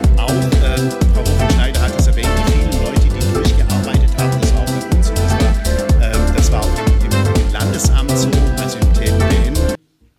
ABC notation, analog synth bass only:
X:1
M:4/4
L:1/16
Q:"Swing 16ths" 1/4=123
K:C
V:1 name="Analog synth bass" clef=bass
C,, z C,2 C,,2 C, z F,, z F,,,2 F,, z D,,, z | D,, z D,,,2 D,,2 D,,, z G,,,2 G,, G,,, G,,,2 G,, z | C,, z C,2 C,,2 C, z F,, z F,,,2 F,, z D,,, z | D,, z D,,,2 D,,2 D,,, z G,,, z G,,2 G,,, z G,, z |
C,, z C,2 C,,2 C, z F,, z F,,,2 F,, z D,,, z |]